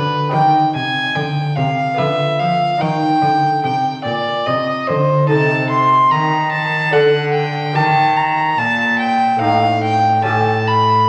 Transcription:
0.00 0.29 D3 soft
0.00 0.30 D3 soft
0.00 0.27 B3 soft
0.00 0.27 F4 soft
0.00 0.28 G4 soft
0.00 0.32 B4 medium
0.29 1.93 C4 soft
0.29 1.93 D#4 soft
0.29 1.94 G4 soft
0.33 0.71 D#3 medium
0.33 0.70 D#3 soft
0.33 0.73 G5 medium
0.74 1.11 C3 soft
0.74 1.13 C3 medium
0.74 1.17 G#5 medium
1.15 1.54 D3 medium
1.15 1.53 D3 soft
1.15 1.57 G5 medium
1.57 1.95 C3 medium
1.57 1.94 C3 soft
1.57 1.99 F5 medium
1.94 2.76 B3 soft
1.94 2.77 F4 soft
1.94 2.78 B4 soft
1.94 2.41 E5 medium
1.99 2.37 D3 medium
1.99 2.36 D3 soft
2.39 2.77 F3 soft
2.39 2.79 F3 medium
2.39 2.82 F5 medium
2.78 3.18 D#3 soft
2.78 3.20 D#3 medium
2.78 5.24 D#4 soft
2.78 5.25 C5 soft
2.78 3.63 G5 medium
3.22 3.61 D3 medium
3.22 3.60 D3 soft
3.64 4.02 C3 medium
3.64 4.01 C3 soft
3.64 4.04 G5 medium
4.04 4.43 A#2 medium
4.04 4.43 A#2 soft
4.04 4.47 D5 medium
4.46 4.84 C3 soft
4.46 4.85 C3 medium
4.46 4.88 D#5 medium
4.87 5.26 D3 soft
4.87 5.27 D3 medium
4.87 5.28 C5 medium
5.27 6.09 C3 soft
5.27 6.09 C3 medium
5.27 6.89 D#4 soft
5.27 6.90 A4 soft
5.27 5.69 A5 medium
5.70 6.13 C6 medium
6.11 6.90 D#3 soft
6.11 6.96 D#3 medium
6.11 6.51 A#5 medium
6.52 6.94 A5 medium
6.91 7.72 D3 soft
6.91 7.76 D3 medium
6.91 7.73 D4 soft
6.91 7.73 A4 soft
6.91 7.33 F#5 medium
7.33 7.77 G5 medium
7.73 8.55 D#3 soft
7.73 8.57 D#3 medium
7.73 9.36 A#3 soft
7.73 9.37 G4 soft
7.73 8.18 A5 medium
8.17 8.59 A#5 medium
8.58 9.38 A#2 medium
8.58 9.40 A#2 medium
8.58 8.98 A5 medium
8.99 9.40 G5 medium
9.37 10.20 A3 soft
9.37 10.21 C4 soft
9.37 10.22 D#4 soft
9.41 10.22 A2 medium
9.41 10.24 A2 medium
9.41 9.83 F5 medium
9.83 10.24 G5 medium
10.21 11.06 A3 soft
10.21 11.07 C#4 soft
10.21 11.08 G4 soft
10.21 10.69 A5 medium
10.26 11.07 A2 soft
10.26 11.08 A2 medium
10.67 11.08 B5 medium

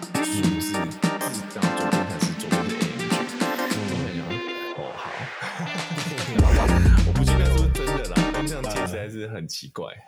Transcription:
0.00 cross-stick soft
0.00 closed hi-hat medium
0.00 riser medium
0.00 cabasa soft
0.15 0.24 D4 medium
0.15 0.24 D#4 medium
0.15 0.74 D#4 medium
0.15 0.24 G4 medium
0.15 0.24 A4 medium
0.15 cabasa loud
0.32 closed hi-hat soft
0.32 cabasa soft
0.44 snare medium
0.44 closed hi-hat medium
0.44 cabasa soft
0.62 closed hi-hat medium
0.62 cabasa soft
0.74 0.84 D4 medium
0.74 0.84 D#4 medium
0.74 0.84 G4 medium
0.74 0.84 A#4 medium
0.74 cabasa medium
0.91 closed hi-hat soft
0.91 cabasa soft
1.03 1.17 D4 medium
1.03 1.17 D#4 medium
1.03 1.17 G4 medium
1.03 1.17 A#4 medium
1.03 snare medium
1.03 closed hi-hat medium
1.03 cabasa medium
1.21 1.28 D4 medium
1.21 1.28 D#4 medium
1.21 1.28 G4 medium
1.21 1.28 C5 medium
1.21 closed hi-hat medium
1.34 cabasa loud
1.50 closed hi-hat soft
1.50 cabasa soft
1.62 1.90 C4 medium
1.62 1.90 D4 medium
1.62 1.90 F4 medium
1.62 1.90 A4 medium
1.62 snare medium
1.62 closed hi-hat medium
1.62 cabasa medium
1.80 closed hi-hat medium
1.92 2.02 C4 loud
1.92 2.02 D4 medium
1.92 2.02 F4 medium
1.92 2.02 A4 loud
1.92 snare medium
1.92 cabasa medium
2.10 cabasa soft
2.22 snare medium
2.22 closed hi-hat medium
2.22 cabasa medium
2.40 closed hi-hat medium
2.40 cabasa soft
2.52 2.62 C4 medium
2.52 2.62 D4 medium
2.52 2.62 F4 medium
2.52 2.62 G4 medium
2.52 2.64 A4 medium
2.52 snare medium
2.52 cabasa medium
2.69 2.78 A4 medium
2.69 closed hi-hat soft
2.69 cabasa soft
2.81 snare medium
2.81 closed hi-hat medium
2.81 cabasa medium
2.99 3.20 G4 medium
2.99 closed hi-hat medium
2.99 cabasa soft
3.11 3.21 C4 medium
3.11 3.21 D4 medium
3.11 3.21 F4 medium
3.11 3.21 A4 medium
3.11 snare medium
3.11 cabasa loud
3.29 closed hi-hat soft
3.29 cabasa soft
3.41 3.54 C4 medium
3.41 3.55 D4 medium
3.41 3.54 F4 medium
3.41 3.54 A4 loud
3.41 snare medium
3.41 closed hi-hat medium
3.41 cabasa medium
3.58 3.66 C4 medium
3.58 3.66 D4 medium
3.58 3.66 F4 medium
3.58 3.65 C5 medium
3.58 closed hi-hat medium
3.71 snare medium
3.71 cabasa loud
3.88 closed hi-hat soft
3.88 cabasa soft
4.01 noise sweep medium
4.31 4.44 F4 medium
4.48 4.68 F4 medium
5.67 6.39 D4 medium
5.79 snare medium
5.99 snare medium
6.19 snare loud
6.38 6.66 C2 loud
6.38 6.65 D4 medium
6.38 6.65 D#4 medium
6.38 6.65 G4 medium
6.38 6.65 A#4 medium
6.38 kick loud
6.38 closed hi-hat medium
6.38 crash loud
6.38 sub drop medium
6.38 cabasa soft
6.45 closed hi-hat soft
6.49 closed hi-hat soft
6.56 closed hi-hat medium
6.68 7.13 F2 loud
6.68 6.78 D4 loud
6.68 6.78 D#4 medium
6.68 6.78 G4 medium
6.68 6.78 A#4 loud
6.68 cabasa medium
6.85 kick loud
6.85 cabasa soft
6.98 snare loud
6.98 closed hi-hat medium
6.98 cabasa soft
7.15 7.72 C2 loud
7.15 closed hi-hat medium
7.28 7.37 D4 medium
7.28 7.37 D#4 medium
7.28 7.37 G4 medium
7.28 7.37 A4 medium
7.28 7.39 A#4 medium
7.28 cabasa loud
7.45 7.53 A#4 medium
7.45 closed hi-hat soft
7.45 cabasa soft
7.58 closed hi-hat medium
7.58 cabasa soft
7.75 7.95 G4 medium
7.75 closed hi-hat medium
7.87 7.97 D4 medium
7.87 7.97 D#4 medium
7.87 7.97 G4 medium
7.87 7.97 A#4 medium
7.87 cabasa medium
8.05 closed hi-hat soft
8.05 cabasa medium
8.17 8.30 D4 medium
8.17 8.30 D#4 medium
8.17 8.28 D#4 medium
8.17 8.30 G4 medium
8.17 8.30 A#4 loud
8.17 snare loud
8.17 closed hi-hat medium
8.17 cabasa soft
8.34 8.41 D4 medium
8.34 8.41 D#4 medium
8.34 8.42 D#4 medium
8.34 8.41 G4 medium
8.34 8.41 C5 medium
8.34 closed hi-hat medium
8.47 cabasa loud
8.64 cross-stick medium
8.64 closed hi-hat soft
8.64 cabasa medium
8.76 8.86 D4 medium
8.76 8.86 D#4 medium
8.76 8.86 G4 medium
8.76 8.86 A#4 medium
8.76 closed hi-hat medium
8.76 cabasa soft

